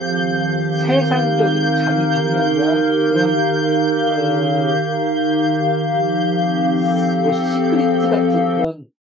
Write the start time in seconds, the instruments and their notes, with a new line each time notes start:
Already playing: synth drone F3, ambient pad C4 G4 F5
0.04 ambient pad D#3, synth texture G6
0.59 ambient pad D#4
0.68 ambient pad A#4
5.75 ambient pad F3
6.22 ambient pad C4
6.58 ambient pad A4